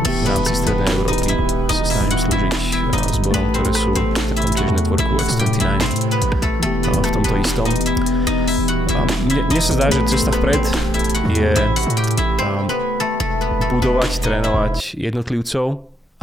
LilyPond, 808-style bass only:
\new Staff \with { instrumentName = "808-style bass" } { \clef bass \time 4/4 \key e \minor \tempo 4 = 146 e,,8. e,,8. e,,4.~ e,,16 e,,8. | e,,8. dis,,8. e,,4. e,,8 g,,8 | a,,8. a,,8. a,,4.~ a,,16 e,8. | a,,8. a,8. a,,8. a,8. a,,4 |
e,,8. e,,8. e,,4.~ e,,16 e,,8. | e,,8. dis,,8. e,,4. e,,8 g,,8 | a,,8. a,,8. a,,4.~ a,,16 e,8. | a,,8. a,8. a,,8 r2 |
e,,8. e,,8. e,,4.~ e,,16 e,,8. | }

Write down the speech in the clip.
v rámci Strednej Európy sa snažím slúžiť zborom, ktoré sú v takom tiež networku X29 v tomto istom. A mne, mne sa zdá, že cesta vpred je um, budovať, trénovať jednotlivcov